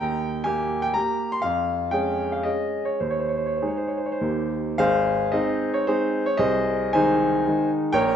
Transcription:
grand piano
Already playing: D#2 G5
0.44 A#3 G4 G#5
0.82 G5
0.94 A#3 G4 A#5
1.32 C6
1.42 F2 F5
1.91 G#3 C#4 G#4 G5
2.32 F5
2.43 G#3 C#4 G#4 D#5
2.85 C#5
3.00 D#2 C5
3.10 C#5
3.19 C5
3.29 C#5
3.37 C5
3.46 C#5
3.57 C5
3.62 G#3 D#4 G#4
3.67 C#5
3.77 C5
3.87 C#5
3.97 C5
4.06 C#5
4.12 C5
4.21 D#2 A#3 D#4 G4
4.78 G#1 G#4 C5 F5
5.32 G#3 C4 D#4 G#4 C5 D#5
5.74 C#5
5.87 G#3 C4 D#4 G#4 C5
6.26 C#5
6.37 C2 G#4 C5 D#5
6.93 D#3 G#3 D#4 C5 D#5 G#5
7.47 D#3 G#3 D#4
7.93 A#1 A#4 C#5 G5

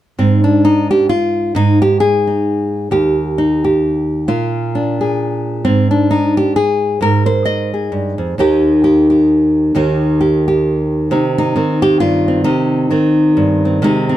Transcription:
nylon-string guitar
0.18 G#2 C4
0.44 D4
0.65 D#4
0.91 G4
1.09 F4
1.55 G#2 D#4
1.82 G4
2.00 G#4
2.27 D#4
2.91 D#2 G4
3.38 D#4
3.65 G4
4.28 A#2 F4
4.75 D4
5.01 G#4
5.65 G#2 C4
5.91 D4
6.11 D#4
6.37 G4
6.56 G#4
7.01 G#2 A#4
7.26 C5
7.45 D#5
7.74 G#4
7.92 G2
8.18 F2
8.38 D#2 D#3 D#4 G4
8.84 G4
9.10 G4
9.75 D#2 D#3 D#4 G4
10.21 G4
10.48 G4
11.11 C3 C4 D#4
11.38 D#4
11.56 D#3 C4
11.82 G4
12.00 G2 F4
12.28 C4
12.44 C3 D#4
12.91 D#3 C4
13.37 G2
13.65 C4
13.82 C3 G#3 C4 D#4
14.09 C4

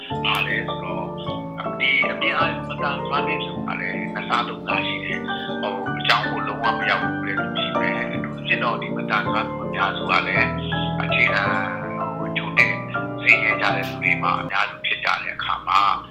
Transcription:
upright piano
Already playing: A3 C4 E4 A4
0.10 D1 D2 A4 F5 A5
0.50 F3 A3 D4
0.68 D5 A5 D6
0.89 F3 A3 D4
1.27 A1 A2 C#5 A5 C#6
1.64 G3 A3 E4 E5 C#6 E6
2.02 G3 A3 E4 D5 D6
2.21 C#5 C#6
2.39 D1 D2 D5 A5 D6
2.78 F3 A3 D4 C5 C6
2.98 A#4 A#5
3.16 F3 A3 D4 A4 F5 A5
3.55 A1 A2
3.93 F3 A3 D4
4.31 F3 A3 D4
4.70 G1 G2 D5 A#5 D6
5.09 G3 A#3 D4
5.28 G5 D6 G6
5.48 G3 A#3 D4
5.86 D1 D2 F#5 D6 F#6
6.23 A3 C4 D4 A5 F#6 A6
6.64 A3 C4 D4 G5 G6
6.82 F#5 F#6
7.01 G1 G2 G5 D6 G6
7.37 F3 A#3 D4 F5 F6
7.57 E5 E6
7.75 F3 A#3 D4 D5 A#5 D6
8.14 D1 D2
8.50 F3 A#3 D4
8.89 F3 A#3 D4
9.25 D1 D2 C5 A5 C6
9.62 F3 A3 D4
9.80 F5 D6 F6
10.00 F3 A3 D4
10.35 E1 E2 E5 B5 E6
10.72 E3 G#3 D4 G#5 E6 G#6
11.09 E3 G#3 D4 E5 E6
11.27 D5 D6
11.45 A1 A2 C5 A5 C6
11.82 E3 A3 E4
12.00 E5 C6 E6
12.19 E3 A3 E4
12.57 B1 B2 D5 B5 D6
12.94 D3 D4 G4 F5 D6 F6
13.31 D3 D4 G4 E5 E6
13.51 D5 D6
13.69 C1 C2 G4 E5 G5
14.06 E3 C4 E4
14.23 C5 G5 C6
14.44 E3 C4 E4

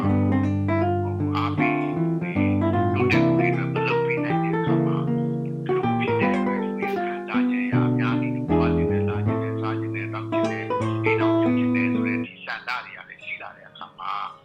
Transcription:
hollow-body jazz guitar
0.03 G2 D3 G3
0.09 B3
0.32 C4
0.43 D4
0.68 E4
0.81 F4
1.20 D3
1.58 D3 A3 C4 F4
1.96 E3
2.21 F3
2.35 G2 D3 B3 D4
2.61 E4
2.73 A2 F4
2.99 B2 F#4
3.12 C3 E3 A#3 D4 E4
3.39 F4
3.53 G4
3.76 A4
3.90 A#4
4.17 D4
4.30 E3 G4
4.53 A4
4.66 C#3 E3 A#3 E4
5.07 A#3
5.69 F#4
5.83 A#2 G4
6.08 A2 A#4
6.21 G3 B3 F4 B4
6.34 C5
6.46 B4
6.59 A4
6.82 G4
6.96 F4
7.34 B3
7.72 B2 D3 D4
8.12 D4
8.48 E2 G#3 D4 E4 G#4
8.89 G2
9.14 G#2
9.26 A2 A3 C4 E4 A4
10.32 E4
10.43 A3 G4
10.70 B4
10.80 A2 C5
11.06 A4
11.21 E4
11.46 B3
11.95 A3

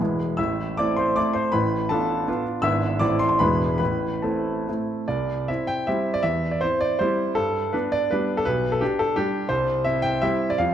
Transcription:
grand piano
Already playing: B4 B5
0.00 E1 E2 G#3 B3 E4
0.37 A1 A2 E5 E6
0.77 A3 C4 E4 D5 D6
0.97 C5 C6
1.16 A3 C4 E4 D5 D6
1.33 C5 C6
1.52 A1 A2 B4 B5
1.89 B3 D4 F4 A4 A5
2.27 B3 D4 F4
2.62 G#1 G#2 B3 D4 E4 E5 E6
2.99 A1 A2 A3 C4 E4 D5 D6
3.19 C6
3.29 C6
3.39 E1 E2 G#3 D4 E4 B4 B5
3.78 A1 A2 B4 B5
4.22 A3 C4 E4 A4 A5
4.68 A3 C4 E4
5.08 C2 D5
5.48 C4 E4 E5
5.67 G5
5.87 G3 C4 E4 E5
6.14 D5
6.23 E2 E5
6.51 D5
6.61 C4 E4 C5
6.81 D5
6.99 G3 C4 E4 C5
7.35 G2 A4
7.73 B3 D4 B4
7.92 D5
8.11 G3 B3 D4 B4
8.37 A4
8.45 B1 B4
8.72 A4
8.81 D4 G4
8.99 A4
9.16 G3 D4 G4
9.49 C2 C5
9.84 C4 E4 E5
10.02 G5
10.22 G3 C4 E4 E5
10.50 D5
10.58 F2 F5

